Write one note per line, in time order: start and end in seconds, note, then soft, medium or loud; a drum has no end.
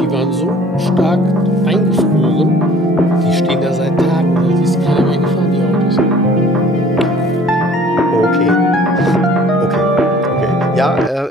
0.00 0.23 A#3 medium
0.00 0.48 A#3 medium
0.00 0.48 D4 medium
0.00 11.08 F4 medium
0.00 0.36 A#4 medium
0.00 0.48 C5 medium
0.00 0.48 A5 medium
0.11 closed hi-hat soft
0.24 3.45 A#3 medium
0.36 2.48 A#4 medium
0.36 closed hi-hat soft
0.48 0.78 F#3 medium
0.48 1.23 F#3 medium
0.48 2.22 G#3 medium
0.48 1.23 F4 medium
0.48 2.22 A#4 medium
0.48 closed hi-hat medium
0.48 struck metal soft
0.61 3.42 C#4 medium
0.61 closed hi-hat soft
0.73 1.28 C#3 medium
0.86 1.10 F#3 medium
0.86 struck metal medium
0.98 snare loud
0.98 closed hi-hat medium
1.11 1.28 F#3 medium
1.23 2.22 C4 medium
1.23 1.73 G#4 medium
1.23 3.46 G5 medium
1.36 struck metal soft
1.48 closed hi-hat medium
1.61 1.85 G#3 medium
1.73 4.01 G#4 medium
1.73 closed hi-hat medium
1.73 struck metal medium
1.86 2.16 G#3 medium
1.98 4.69 D#4 medium
1.98 snare loud
1.98 closed hi-hat medium
2.11 2.28 D#3 medium
2.19 closed hi-hat soft
2.23 2.47 F3 medium
2.23 3.47 F3 medium
2.23 3.47 A4 medium
2.23 3.47 E5 medium
2.23 struck metal soft
2.28 closed hi-hat soft
2.36 closed hi-hat medium
2.49 2.97 F3 medium
2.49 closed hi-hat medium
2.61 3.11 F4 medium
2.61 closed hi-hat soft
2.61 struck metal medium
2.98 3.22 F3 medium
2.98 snare loud
2.98 closed hi-hat medium
3.11 4.55 F4 medium
3.11 struck metal soft
3.24 3.47 F3 medium
3.36 4.80 C4 medium
3.48 4.47 D3 medium
3.48 4.53 F3 medium
3.48 4.47 C4 medium
3.48 4.47 A#4 medium
3.48 4.47 A5 medium
3.48 closed hi-hat medium
3.48 struck metal medium
3.61 3.86 A#3 medium
3.61 closed hi-hat soft
3.86 4.36 A#3 medium
3.98 6.11 A#4 medium
3.98 snare loud
3.98 closed hi-hat medium
3.98 struck metal soft
4.11 closed hi-hat soft
4.36 7.29 A#3 medium
4.36 closed hi-hat medium
4.36 struck metal medium
4.48 5.23 F#3 medium
4.48 6.42 F#4 medium
4.48 5.23 G#4 medium
4.48 5.22 A#4 medium
4.48 5.23 F5 medium
4.48 closed hi-hat medium
4.61 4.91 F#3 medium
4.61 closed hi-hat soft
4.64 closed hi-hat soft
4.67 closed hi-hat soft
4.70 closed hi-hat soft
4.74 6.30 C#4 medium
4.74 closed hi-hat soft
4.77 closed hi-hat soft
4.80 closed hi-hat soft
4.83 5.28 C#3 medium
4.83 closed hi-hat soft
4.83 struck metal soft
4.89 struck metal soft
4.92 struck metal soft
4.95 5.28 F#3 medium
4.95 snare loud
4.95 closed hi-hat medium
4.95 struck metal soft
4.99 struck metal soft
5.02 struck metal soft
5.05 struck metal soft
5.08 struck metal soft
5.23 6.22 G#3 medium
5.23 5.72 G#3 medium
5.23 6.22 C4 medium
5.23 6.22 A#4 medium
5.23 6.22 G5 medium
5.23 struck metal medium
5.36 5.86 G#4 medium
5.48 closed hi-hat medium
5.61 closed hi-hat soft
5.73 5.97 G#3 medium
5.73 struck metal soft
5.86 7.29 G#4 medium
5.99 6.28 G#3 medium
5.99 snare loud
5.99 closed hi-hat soft
6.01 closed hi-hat soft
6.03 closed hi-hat soft
6.06 closed hi-hat medium
6.08 8.81 D#4 medium
6.08 closed hi-hat medium
6.08 struck metal medium
6.24 7.53 C3 medium
6.24 7.47 G3 medium
6.24 7.47 F4 medium
6.24 7.47 A4 medium
6.24 7.47 E5 medium
6.36 6.60 F3 medium
6.36 closed hi-hat soft
6.55 struck metal soft
6.61 6.72 F3 medium
6.61 closed hi-hat soft
6.74 7.53 F3 medium
6.98 7.11 F4 medium
6.98 snare loud
6.98 closed hi-hat medium
6.98 struck metal medium
7.11 7.48 F4 medium
7.23 7.79 A3 medium
7.48 8.47 C4 medium
7.48 8.47 D4 medium
7.48 8.54 F4 medium
7.48 10.21 A#4 medium
7.48 7.75 A5 loud
7.48 closed hi-hat medium
7.61 8.53 F3 medium
7.61 closed hi-hat soft
7.61 struck metal soft
7.73 7.98 A#3 medium
7.73 8.25 A#5 loud
7.98 11.08 A#3 medium
7.98 snare loud
7.98 closed hi-hat medium
7.98 struck metal medium
8.11 10.23 A#4 medium
8.11 closed hi-hat soft
8.23 8.48 F5 loud
8.36 closed hi-hat soft
8.48 8.72 F#3 medium
8.48 9.23 F#3 medium
8.48 10.22 G#3 medium
8.48 9.23 F5 medium
8.48 8.75 F#5 loud
8.48 closed hi-hat medium
8.48 struck metal soft
8.61 10.55 F#4 medium
8.61 closed hi-hat soft
8.73 9.03 F#3 medium
8.73 9.25 G#5 loud
8.86 10.30 C#4 medium
8.86 struck metal medium
8.98 9.28 C#3 medium
8.98 snare medium
8.98 closed hi-hat medium
9.07 snare medium
9.11 9.28 F#3 medium
9.15 snare medium
9.23 10.23 C4 medium
9.23 9.48 F5 medium
9.23 11.08 G5 medium
9.36 9.85 G#3 medium
9.36 struck metal soft
9.48 9.98 G#4 medium
9.48 9.72 D#5 loud
9.48 closed hi-hat medium
9.55 closed hi-hat soft
9.73 11.08 D5 medium
9.73 struck metal medium
9.86 10.10 G#3 medium
9.98 11.08 G#4 medium
9.98 snare loud
9.98 closed hi-hat medium
10.11 10.28 G#3 medium
10.11 closed hi-hat soft
10.23 11.08 F3 medium
10.23 11.08 C4 medium
10.23 11.08 A4 medium
10.23 11.08 E5 medium
10.23 struck metal soft
10.36 11.08 C3 medium
10.36 closed hi-hat soft
10.48 10.72 F3 medium
10.48 closed hi-hat medium
10.61 closed hi-hat soft
10.61 struck metal medium
10.74 11.08 F3 medium
10.86 11.08 F4 medium
10.98 snare loud